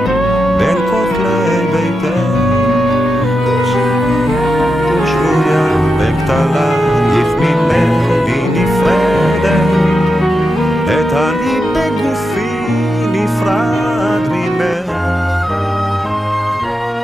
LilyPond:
<<
  \new Staff \with { instrumentName = "Flugelhorn" } { \time 6/8 \key b \major \tempo 4. = 57 cis''4 b'8 ais'4 r8 | cis''4. b'4. | ais'4 gis'8 fis'4 r8 | gis'4. b'4 b'8 |
ais'4. ais'4 fis'8 | ais'4 b'8 ais'8 gis'8 fis'8 | dis'2~ dis'8 fis'8 | }
  \new Staff \with { instrumentName = "Clean electric guitar" } { \time 6/8 \key b \major fis16 cis'8 e'16 cis'16 e'16 fis16 cis'16 ais'16 e'16 cis'16 e'16 | b,16 b16 gis'16 dis'16 b16 dis'16 b,16 b16 gis'16 dis'16 b16 dis'16 | dis16 cis'16 ais'16 fis'16 cis'16 fis'16 dis16 cis'16 ais'16 fis'16 cis'16 fis'16 | e16 e'16 gis'16 b'16 e'16 b'16 e16 e'16 gis'16 b'16 e'16 b'16 |
fis16 fis'16 gis'16 ais'16 fis'16 ais'16 fis16 fis'16 gis'16 ais'16 fis'16 ais'16 | b8 dis'8 fis'8 dis'8 ais'8 fis'8 | ais,8 dis'8 fis'8 dis'8 ais'8 fis'8 | }
>>